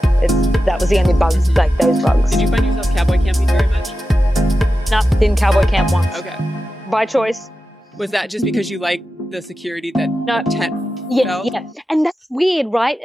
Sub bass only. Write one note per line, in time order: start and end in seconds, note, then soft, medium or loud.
0.03 0.61 F1 loud
0.80 0.95 F1 loud
0.94 1.76 C2 medium
2.07 2.65 F1 loud
2.83 2.99 F1 loud
2.97 3.79 C2 medium
4.10 4.68 F1 loud
4.86 5.02 F1 loud
5.01 5.62 C2 medium
5.63 5.81 D#1 medium
5.88 6.06 F2 medium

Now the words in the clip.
it's that was the only bugs Mhm. like those bugs. Did you find yourself cowboy camping very much? No, didn't cowboy camp once. Okay. By choice. Was that just because you like the security that No. a tent Yeah, yeah. And that's weird, right?